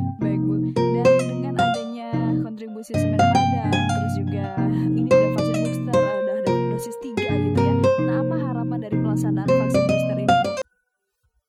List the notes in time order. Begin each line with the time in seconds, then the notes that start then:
Already playing: G5
0.21 C3 F3 A#3 D#4
0.76 C3 F3 A#3 F4 A#4
1.05 C5
1.19 D#5
1.59 F5
1.74 D5
2.13 C3 F3 A#3 D#4
2.94 G2 C3 F3 A#3 D4 D#5
3.19 G2 C3 F3 A#3 C4 F5
3.35 G5
3.63 G2 C3 F3 A#3 D4
3.73 G#5
3.89 F5
4.57 C3 F3 A#3 D#4
5.11 C3 F3 A#3 D#4 C5
5.38 D5
5.54 D#5
5.65 D5
5.93 C5
6.46 C3 F3 A#3 F4 A#4
7.17 G#4
7.29 G2 C3 F3 A#3 D4
7.54 G2 C3 F3 A#3 C4 A#4
7.83 C5
7.97 C3 F3 A#3 D#4
8.92 C3 F3 A#3 D#4
9.45 C3 F3 A#3 C4 C5
9.74 D5
9.89 D#5
10.28 F5
10.44 D5
10.57 C5